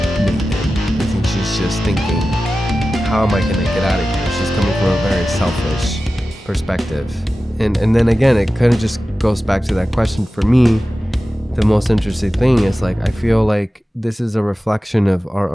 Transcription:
<<
  \new Staff \with { instrumentName = "Lead electric guitar" } { \time 4/4 \key d \minor \tempo 4 = 124 d''8 r2. r8 | a''4 g''4 f''8. c''8. d''8 | f''8. c''8. d''4. r4 | r1 |
r1 | r1 | r1 | }
  \new Staff \with { instrumentName = "Distorted electric guitar" } { \clef bass \time 4/4 \key d \minor <f, c f>16 <d, a,>16 <d, a,>16 <d, a,>16 <g, d>16 <d, a,>16 <gis, ees>16 <d, a,>16 <d, a,>8 <a, e a>4~ <a, e a>16 <d, a,>16 | <d, a,>16 <d, a,>16 <d, a,>16 <bes, f bes>8. <d, a,>16 <d, a,>16 <d, a,>16 <d, a,>8 <d, a,>16 <d, a,>16 <d, a,>16 <f, c f>8 | <bes, f bes>8 <g, d>16 <f, c f>8. <a, e a>8 <bes, f bes>8 <d, a, d>8 <ees, bes, ees>8 <bes, f bes>8 | r1 |
r1 | r1 | r1 | }
  \new Staff \with { instrumentName = "Distorted electric guitar" } { \clef bass \time 4/4 \key d \minor <f, c f>16 <d, a,>16 <d, a,>16 <d, a,>16 <g, d>16 <d, a,>16 <gis, ees>16 <d, a,>16 <d, a,>8 <a, e a>4~ <a, e a>16 <d, a,>16 | <d, a,>16 <d, a,>16 <d, a,>16 <bes, f bes>8. <d, a,>16 <d, a,>16 <d, a,>16 <d, a,>8 <d, a,>16 <d, a,>16 <d, a,>16 <f, c f>8 | <bes, f bes>8 <g, d>16 <f, c f>8. <a, e a>8 <bes, f bes>8 <d, a, d>8 <ees, bes, ees>8 <bes, f bes>8 | r1 |
r1 | r1 | r1 | }
  \new Staff \with { instrumentName = "Picked electric bass" } { \clef bass \time 4/4 \key d \minor f,,16 d,,16 d,,16 d,,16 g,,16 d,,16 gis,,16 d,,16 d,,8 a,,4~ a,,16 d,,16 | d,,16 d,,16 d,,16 bes,,8. d,,16 d,,16 d,,16 d,,8 d,,16 d,,16 d,,16 f,,8 | bes,,8 g,,16 f,,8. a,,8 bes,,8 d,,8 ees,,8 bes,,8 | d,,8 d,,8 r8 ees,,16 d,,8 d,,8 f,,16 d,,16 d,,8 d,,16 |
a,,16 d,,16 d,,16 d,,16 d,,16 d,,16 bes,,8 d,,16 d,,8 g,,16 d,,16 d,,16 d,,8 | d,,8 d,,8 r8 ees,,16 d,,8 d,,8 f,,16 d,,16 d,,8 d,,16 | bes,,8 g,,8 ees,,8 gis,,8 bes,,16 d,,16 a,,8 d,,16 ees,,16 a,,16 d,,16 | }
  \new DrumStaff \with { instrumentName = "Drums" } \drummode { \time 4/4 <cymc bd>16 bd16 bd16 bd16 <cymc bd>16 bd16 bd16 bd16 <cymc sn>8 bd8 cymc8. bd16 | <cymc bd>16 bd16 bd16 bd16 cymc8 bd16 bd16 <cymc sn>16 bd8 bd16 <cymc bd>16 bd16 bd8 | <cymc bd>8 bd16 bd16 cymc8 bd8 tommh8 sn8 toml16 sn16 tomfh16 tomfh16 | <cymc bd>8 bd16 bd16 hho8 bd8 <hho sn>4 <hho bd>4 |
<hho bd>8 bd16 bd16 hho8 bd8 <hho sn>4 <hho bd>4 | <hho bd>8 bd16 bd16 hho8 bd8 <hho sn>4 <hho bd>4 | <hho bd>8 bd16 bd16 hho8 bd8 <hho sn>4 <hho bd>4 | }
>>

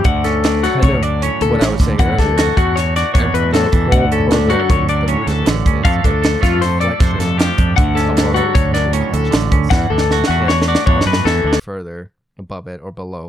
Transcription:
<<
  \new Staff \with { instrumentName = "Clean electric guitar" } { \time 5/4 \key d \major \tempo 4 = 155 fis''8 a'4 fis'8 cis''8 d''8 cis''8 a'8 r4 | fis''8 a'4 fis'8 cis''8 d''8 cis''8 b'8 a'4 | fis''8 a'4 fis'8 cis''8 d''8 cis''8 a'8 r4 | f''8 a'4 f'8 c''8 d''8 c''8 a'8 g'4 |
fis''8 a'4 fis'8 cis''8 d''8 cis''8 a'8 r4 | fis''8 a'4 fis'8 cis''8 d''8 cis''8 b'8 a'4 | }
  \new Staff \with { instrumentName = "Clean electric guitar" } { \time 5/4 \key d \major << { r8 cis'8 d'8 a'4 d'8 cis'2 | r8 d'8 fis'8 fis'4 fis'8 d'2 | r8 cis'8 d'8 fis'16 a'8. d'8 cis'4. cis'8 | <a d' a'>8 d'8 a'8 a'4 a'8 d'4. d'8 |
r8 cis'8 d'8 a'4 d'8 cis'4. cis'8 | r8 d'8 fis'8 fis'4 fis'8 d'4. d'8 | } \\ { <d a>4. fis4. a,4 cis8 d8 | e4. a4. b,4 fis8 e8 | d4. fis4. a,4 d4 | f4. a4. c4 f4 |
d4. fis4. a,4 d4 | e4. a4. b,4 e4 | } >> }
  \new Staff \with { instrumentName = "Fingered electric bass" } { \clef bass \time 5/4 \key d \major d,2 d,4. d,8 a,,8 d,8 | e,8 d,4 e,4. e,8 e,4 e,8 | d,2 d,4. d,8 a,,8 d,8 | f,8 d,4 f,4. f,8 f,4 f,8 |
d,2 d,4. d,8 a,,8 d,8 | e,8 d,4 e,4. e,8 fis,8 e,8 d,8 | }
  \new DrumStaff \with { instrumentName = "Drums" } \drummode { \time 5/4 <hh bd>8 <hh sn>8 <hh sn>8 <hh sn>8 <hh bd>8 hh8 hh8 hh8 <hh sn>8 <hh bd sn>8 | <hh bd>8 <hh bd sn>8 <hh sn>8 <hh bd>8 <hh sn>8 <hh sn>8 <hh bd>8 hh8 <hh sn>8 <hh bd>8 | <hh bd>8 hh8 <hh sn>8 hh8 <hh bd>8 hh8 hh8 <hh sn>8 <hh sn>8 <hh bd>8 | <hh bd>8 <hh bd>8 <hh sn>8 <hh bd sn>8 <hh sn>8 hh8 <hh bd>8 <hh sn>8 <hh sn>8 <hh bd>8 |
<hh bd>8 <hh sn>8 <hh sn>8 hh8 <hh bd>8 <hh sn>8 hh8 hh8 <hh sn>8 <hh bd>8 | \tuplet 3/2 { <bd sn>8 r8 sn8 sn8 sn8 r8 sn8 sn8 sn8 bd8 sn8 sn8 sn8 r8 sn8 } | }
>>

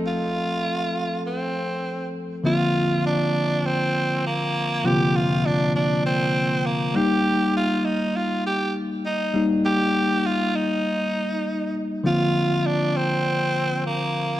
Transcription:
<<
  \new Staff \with { instrumentName = "Tenor saxophone" } { \time 4/4 \key bes \major \tempo 4 = 100 f'2 c'4. r8 | f'4 d'4 c'4 bes4 | g'8 f'8 d'8 d'8 c'4 bes8 g'8~ | g'8 f'8 ees'8 f'8 g'8 r8 ees'8. r16 |
g'4 f'8 ees'2 r8 | f'4 d'8 c'4. bes4 | }
  \new Staff \with { instrumentName = "Tine electric piano" } { \time 4/4 \key bes \major <f a c' a'>2.~ <f a c' a'>8 r8 | <d f bes c' f'>1 | <c d f bes c' f'>2.~ <c d f bes c' f'>8 <g bes ees'>8~ | <g bes ees'>2.~ <g bes ees'>8 <g bes ees'>8~ |
<g bes ees'>2.~ <g bes ees'>8 r8 | <d f bes c' f'>1 | }
>>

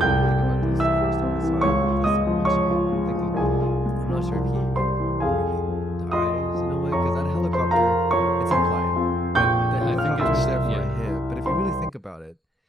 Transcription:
<<
  \new Staff \with { instrumentName = "Grand piano" } { \time 2/4 \key f \minor \tempo 4 = 71 <g'' g'''>4 <e'' e'''>8 r8 | <des'' des'''>8 <ees'' ees'''>8 <des'' des'''>4 | <aes' aes''>4 r8 <c'' c'''>8 | <aes' f'' aes''>4 <ees'' c''' ees'''>4 |
<des'' bes'' des'''>8. <c'' c'''>16 <bes' f'' bes''>8 <des'' des'''>8 | <c'' aes'' c'''>4 <g'' des''' g'''>8. <f'' f'''>16 | <e'' c''' e'''>4 r8 <c'' c'''>8 | }
  \new Staff \with { instrumentName = "Grand piano" } { \clef bass \time 2/4 \key f \minor c,16 g'16 c'16 e8 g'16 c'16 e16 | des,16 f'16 aes16 f8 f'16 aes16 f16 | c,16 f'16 aes16 f16 c,16 g'16 g16 e16 | f,8 f8 f'8 f8 |
f,8 f8 f'8 f8 | f,8 <c' f'>8 bes,,8 <des' f'>8 | c,8 g8 e'8 g8 | }
>>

